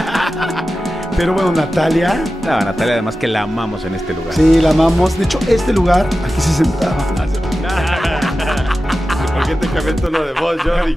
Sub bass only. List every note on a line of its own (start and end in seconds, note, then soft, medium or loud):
0.00 0.14 F#1 medium
0.15 0.40 F#1 loud
0.42 0.69 F#1 loud
0.68 0.93 C#2 medium
1.03 1.11 F#1 loud
1.30 1.54 F#1 medium
1.56 1.81 F#1 loud
1.82 2.10 F#1 loud
2.08 2.34 C#2 loud
4.36 4.62 F#1 loud
4.63 4.90 F#1 loud
4.89 5.14 C#2 medium
5.24 5.32 F#1 loud
5.51 5.75 F#1 medium
5.77 6.02 F#1 loud
6.03 6.31 F#1 loud
6.29 6.55 C#2 loud
6.64 6.73 F#1 loud
6.91 7.16 F#1 medium
7.17 7.42 F#1 loud
7.44 7.71 F#1 loud
7.70 7.95 C#2 loud
8.05 8.13 F#1 loud
8.31 8.56 F#1 medium
8.57 8.83 F#1 loud
8.84 9.11 F#1 loud
9.10 9.46 C#2 loud
9.45 9.73 E1 medium
9.72 9.96 F#1 medium
9.98 10.06 A1 loud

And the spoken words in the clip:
Pero bueno, Natalia, No, Natalia, además que la amamos en este lugar. sí, la amamos. De hecho, este lugar, aquí se sentaba. No. ¿Y por qué te cambié el tono de voz, Jordi?